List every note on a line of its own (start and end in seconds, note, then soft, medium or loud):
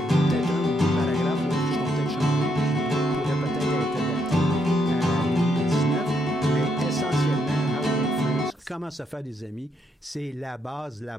0.09 0.29 G2 medium
0.09 0.30 D3 medium
0.09 0.30 F3 medium
0.09 0.30 G3 medium
0.09 0.29 B3 medium
0.09 0.28 G4 medium
0.29 0.42 F3 soft
0.29 0.43 G3 soft
0.29 0.44 B3 medium
0.29 0.44 G4 medium
0.43 0.64 F3 medium
0.43 0.65 G3 medium
0.43 0.64 B3 medium
0.43 0.62 G4 medium
0.64 0.78 F3 soft
0.64 0.79 G3 medium
0.64 0.80 B3 medium
0.64 0.79 G4 medium
0.79 1.00 G2 medium
0.79 1.00 D3 medium
0.79 1.00 F3 medium
0.79 1.00 G3 loud
0.79 1.00 B3 loud
0.79 0.98 G4 medium
0.99 1.13 F3 medium
0.99 1.14 G3 medium
0.99 1.15 B3 medium
0.99 1.15 G4 medium
1.14 1.35 F3 medium
1.14 1.35 G3 medium
1.14 1.35 B3 medium
1.14 1.34 G4 medium
1.35 1.50 F3 medium
1.35 1.51 G3 medium
1.35 1.51 B3 medium
1.35 1.50 G4 medium
1.50 1.71 D3 medium
1.50 1.71 A3 medium
1.50 1.72 C4 medium
1.50 1.70 F#4 medium
1.71 1.85 A3 soft
1.71 1.86 C4 medium
1.71 1.85 F#4 medium
1.85 2.06 D3 medium
1.85 2.06 A3 medium
1.85 2.06 C4 medium
1.85 2.04 F#4 medium
2.06 2.20 A3 soft
2.06 2.21 C4 soft
2.06 2.20 F#4 medium
2.20 2.41 D3 medium
2.20 2.41 A3 medium
2.20 2.42 C4 medium
2.20 2.40 F#4 loud
2.41 2.56 A3 soft
2.41 2.57 C4 medium
2.41 2.56 F#4 medium
2.55 2.76 D3 medium
2.55 2.77 A3 medium
2.55 2.75 C4 medium
2.55 2.74 F#4 medium
2.75 2.90 A3 medium
2.75 2.90 C4 medium
2.75 2.90 F#4 medium
2.90 3.11 D3 medium
2.90 3.11 A3 medium
2.90 3.11 C4 loud
2.90 3.09 F#4 loud
3.11 3.25 A3 soft
3.11 3.26 C4 medium
3.11 3.26 F#4 medium
3.24 3.46 D3 medium
3.24 3.47 A3 medium
3.24 3.46 C4 medium
3.24 3.44 F#4 medium
3.46 3.60 A3 medium
3.46 3.60 C4 medium
3.46 3.61 F#4 medium
3.60 3.81 D3 medium
3.60 3.82 A3 loud
3.60 3.81 C4 medium
3.60 3.79 F#4 loud
3.81 3.95 A3 soft
3.81 3.96 C4 medium
3.81 3.96 F#4 medium
3.95 4.16 D3 medium
3.95 4.17 A3 medium
3.95 4.16 C4 medium
3.95 4.14 F#4 medium
4.15 4.32 A3 soft
4.15 4.32 C4 medium
4.15 4.31 F#4 medium
4.31 4.52 G2 medium
4.31 4.52 D3 medium
4.31 4.52 F3 medium
4.31 4.52 G3 medium
4.31 4.51 B3 medium
4.31 4.49 G4 medium
4.50 4.63 F3 soft
4.50 4.65 G3 medium
4.50 4.66 B3 medium
4.50 4.66 G4 medium
4.65 4.86 F3 medium
4.65 4.87 G3 medium
4.65 4.86 B3 medium
4.65 4.84 G4 medium
4.86 5.00 F3 medium
4.86 5.01 G3 soft
4.86 5.01 B3 medium
4.86 5.01 G4 medium
5.01 5.22 G2 medium
5.01 5.22 D3 medium
5.01 5.22 F3 medium
5.01 5.22 G3 loud
5.01 5.21 B3 loud
5.01 5.20 G4 loud
5.21 5.34 F3 soft
5.21 5.35 G3 medium
5.21 5.37 B3 medium
5.21 5.37 G4 medium
5.35 5.57 F3 medium
5.35 5.57 G3 medium
5.35 5.56 B3 medium
5.35 5.54 G4 medium
5.56 5.71 F3 medium
5.56 5.72 G3 medium
5.56 5.72 B3 medium
5.56 5.72 G4 medium
5.71 5.92 D3 medium
5.71 5.93 A3 medium
5.71 5.93 C4 medium
5.71 5.91 F#4 medium
5.92 6.07 A3 soft
5.92 6.07 C4 medium
5.92 6.07 F#4 medium
6.06 6.28 D3 medium
6.06 6.28 A3 medium
6.06 6.27 C4 medium
6.06 6.25 F#4 medium
6.26 6.42 A3 soft
6.26 6.42 C4 medium
6.26 6.42 F#4 medium
6.42 6.63 D3 medium
6.42 6.63 A3 loud
6.42 6.64 C4 medium
6.42 6.61 F#4 loud
6.63 6.77 A3 medium
6.63 6.78 C4 medium
6.63 6.78 F#4 medium
6.77 6.98 D3 medium
6.77 6.99 A3 medium
6.77 6.98 C4 medium
6.77 6.95 F#4 medium
6.97 7.11 A3 medium
6.97 7.12 C4 medium
6.97 7.12 F#4 medium
7.12 7.33 D3 medium
7.12 7.34 A3 medium
7.12 7.33 C4 loud
7.12 7.31 F#4 medium
7.32 7.47 A3 soft
7.32 7.48 C4 medium
7.32 7.48 F#4 medium
7.47 7.68 D3 medium
7.47 7.69 A3 medium
7.47 7.68 C4 medium
7.47 7.66 F#4 medium
7.67 7.82 A3 soft
7.67 7.83 C4 medium
7.67 7.83 F#4 medium
7.82 8.04 D3 medium
7.82 8.04 A3 loud
7.82 8.04 C4 loud
7.82 8.02 F#4 medium
8.03 8.18 A3 soft
8.03 8.19 C4 medium
8.03 8.19 F#4 medium
8.17 8.39 D3 medium
8.17 8.40 A3 medium
8.17 8.39 C4 medium
8.17 8.38 F#4 medium
8.39 8.50 A3 medium
8.39 8.50 C4 medium
8.39 8.50 F#4 medium